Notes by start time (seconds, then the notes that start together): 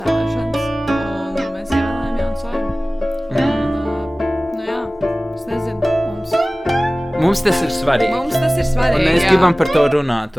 0.05 A1 C#4 E4 A4 C#5
0.53 D4 E4 C#5
0.88 C#4 E4 A4 C#5
1.35 A3 C#4 E4 C#5
1.70 E2 C#4 E4 A4 C#5
2.19 E2 C#4 E4 C#5
2.52 C#4 E4 A4 C#5
3.01 C#4 E4 C#5
3.35 D2 D4 E4 F4 A4 D5
3.85 E4 F4 A4
4.19 E4 F4 A4 D5
4.67 E4 F4 A4
5.01 A1 E4 F4 A4 D5
5.50 A1 E4 F4 A4
5.82 E4 F4 A4 D5 E5
6.31 E4 F4 A4 G5
6.65 F1 C4 F4 A4 C5
6.69 A5
7.13 C4 F4 C5
7.49 C4 F4 A4 C5 F5
7.97 C4 F4 C5 F5
8.30 C2 C4 F4 A4 C5
8.34 E5
8.78 C4 F4 C5
8.82 D5
9.12 C4 F4 A4 C5
9.16 C#5
9.34 C5
9.61 C4 F4 C5
9.65 E5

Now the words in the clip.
vēlēšanas, un mēs ievēlējām jaunu saimu. Un, Mm. uh, nu jā, es nezinu, mums, Mums tas ir svarīgi. mums tas ir svarīgi. un mēs jā. gribam par to runāt,